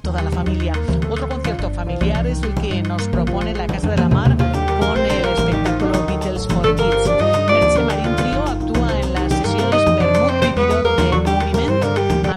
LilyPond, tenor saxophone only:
\new Staff \with { instrumentName = "Tenor saxophone" } { \time 4/4 \key ees \major \tempo 4 = 214 r1 | r1 | r1 | r2. r8 f8 |
g4 bes8 c'4 bes4 g8 | f8 ees2 r4 a8 | bes4 d'8 ees'4 d'4 bes8 | g8 f2 r4. |
r4 g8 bes4 ees'4 d'8~ | d'8 c'8 c'8 ces'4 ais4 ges8 | g4 bes8 c'8 bes8 g4 g8 | }